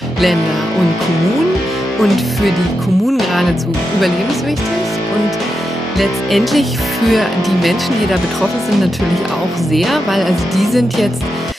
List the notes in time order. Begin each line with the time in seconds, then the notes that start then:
Already playing: E1 E2 B2
0.16 A1 A2 E3 A3, kick
0.45 china
1.00 E1 E2 B2 E3, snare, china
1.55 C2 C3 G3 C4, kick, china
2.10 E1 E2 B2, snare, china
2.37 B1 B2 F#3 B3, kick
2.64 E1 E2 B2, kick, china
3.19 F1 F2 C3 F3, snare, china
3.47 E1 E2 B2, kick
3.74 E1 E2 B2 E3, kick, china, crash
4.29 E1 E2 B2, snare, china
4.56 A1 A2 E3 A3, kick, crash
4.84 china
5.40 E1 E2 B2 E3, snare, china
5.95 C2 C3 G3 C4, kick, china
6.51 E1 E2 B2, snare, china
6.78 B1 B2 F#3 B3, kick
7.06 F1 F2 C3 F3, kick, china
7.61 snare, china
7.89 E1 E2 B2 E3, snare
8.03 floor tom
8.16 E1 E2 B2 E3, kick, crash
8.72 E1 E2 B2, snare, ride bell
8.99 F1 F2 C3 F3, kick
9.28 ride bell
9.56 E1 E2 B2
9.83 E1 E2 B2 E3, snare, ride bell
10.37 F1 F2 C3 F3, kick, ride bell
10.67 E1 E2 B2
10.93 E1 E2 B2, snare, ride bell
11.21 E1 E2 B2 E3, kick
11.48 E1, kick, ride bell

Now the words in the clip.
Länder und Kommunen und für die Kommunen geradezu überlebenswichtig und letztendlich für die Menschen, die da betroffen sind, natürlich auch sehr, weil also die sind jetzt